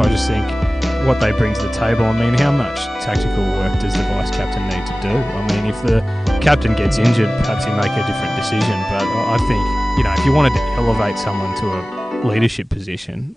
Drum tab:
HH |x---x-x-x---x-x-|x---x-x-x---x-x-|x---x-x-x---x-x-|x---x-x---------|
SD |----o-------o---|----o-------o---|----o-------o---|----o-----------|
BD |o--o------------|o--o----------o-|o--o------------|o--o--o---------|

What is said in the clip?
I just think what they bring to the table. I mean, how much tactical work does the vice captain need to do? I mean, if the captain gets injured, perhaps you make a different decision. But I think you know, if you wanted to elevate someone to a leadership position.